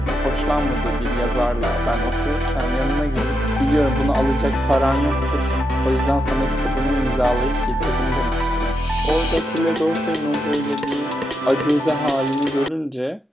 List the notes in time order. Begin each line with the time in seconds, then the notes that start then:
0.06 D1 D3 C4 D4 E4 G4 A4 C5 E5 G5
0.10 D5
0.38 D4 A4 C5 E5 G5
0.57 D4 A4 C5 E5 G5
0.86 D4 A4 C5 E5 G5
1.05 D4 A4 C5 E5 G5
1.35 D4 A4 C5 E5 G5
1.61 E1 E3 E4 F#4 G4 B4 D5 F#5 G5
1.65 D5
1.92 E4 B4 D5 F#5 G5
2.12 E4 B4 D5 F#5 G5
2.40 E4 B4 D5 F#5 G5
2.59 E4 B4 D5 F#5 G5
2.89 E4 B4 D5 F#5 G5
3.16 A1 A3 E4 G4 A4 B4 C5 G5
3.47 A3 A4 B4 C5 G5
3.56 G5
3.67 A3 A4 B4 C5 G5
3.95 A3 A4 B4 C5 G5
4.15 A3 A4 B4 C5 G5 A5
4.25 A5
4.44 A3 A4 B4 C5 G5
4.51 C2 C3 C4 E4 B4 A5
4.55 D5
4.64 A5
4.73 C4 G4 B4 D5 E5
4.92 B5
5.02 C4 G4 B4 D5 E5
5.11 D6
5.22 C4 G4 B4 D5 E5
5.50 C4 G4 B4 D5 E5
5.60 A5
5.69 C4 G4 B4 D5 E5
5.99 C4 G4 B4 D5 E5 A5
6.08 A5
6.25 D1 D3 C4 D4 E4 G4 A4 C5 E5 G5
6.29 D5
6.57 D4 A4 C5 E5 G5
6.66 G5
6.77 D4 A4 C5 E5 G5
7.05 D4 A4 C5 E5 G5
7.24 D4 A4 C5 E5 G5 A5
7.35 A5
7.54 D4 A4 C5 E5 G5
7.63 A5
7.73 A5
7.80 E1 E3 E4 F#4 G4 B4 D5 F#5 G5
7.84 D5
8.12 E4 B4 D5 F#5 G5 B5
8.31 E4 B4 D5 F#5 G5
8.40 B5
8.51 B5
8.60 E4 B4 D5 F#5 G5, reverse cymbal
8.89 A5
8.99 A5
9.09 E4 B4 D5 F#5 G5
9.35 A3 E4 G4 A4 B4 C5 G5, snare, closed hi-hat, riser
9.39 C5
9.57 closed hi-hat
9.67 A3 A4 B4 C5 G5
9.76 G5, snare, closed hi-hat
9.86 A3 A4 B4 C5 G5
9.94 A3 E4 G4 B4 C5, closed hi-hat
10.14 A3 A4 B4 C5 G5, snare, closed hi-hat
10.33 A3 E4 G4 A4 B4 C5 G5 A5, closed hi-hat
10.44 A5
10.53 snare, closed hi-hat
10.64 A3 A4 B4 C5 G5
10.73 A5, closed hi-hat
10.78 closed hi-hat
10.83 A5, cross-stick, closed hi-hat
10.88 C3 C4, closed hi-hat
10.92 C4 E4 G4 B4 D5 E5, snare, closed hi-hat
11.11 B5, closed hi-hat
11.22 C4 G4 B4 D5 E5, cross-stick
11.31 D6, snare, closed hi-hat
11.41 C4 G4 B4 D5 E5
11.48 C3 C4 E4 B4 D5, closed hi-hat
11.60 cross-stick
11.69 C4 G4 B4 D5 E5, snare, closed hi-hat
11.80 A5
11.89 C4 G4 B4 D5 E5, closed hi-hat
12.08 snare, closed hi-hat
12.18 C4 G4 B4 D5 E5 A5
12.27 A5, closed hi-hat
12.33 closed hi-hat
12.38 closed hi-hat
12.42 D3 C4, closed hi-hat
12.47 D4 E4 G4 A4 C5 D5 E5 G5, snare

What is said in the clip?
hoşlanmadığı bir yazarla ben otururken yanına gelip biliyorum bunu alacak paran yoktur. O yüzden sana kitabımı imzalayıp getirdim demişti. Orada Atilla Dorsay'ın o böyle bir acuze halini görünce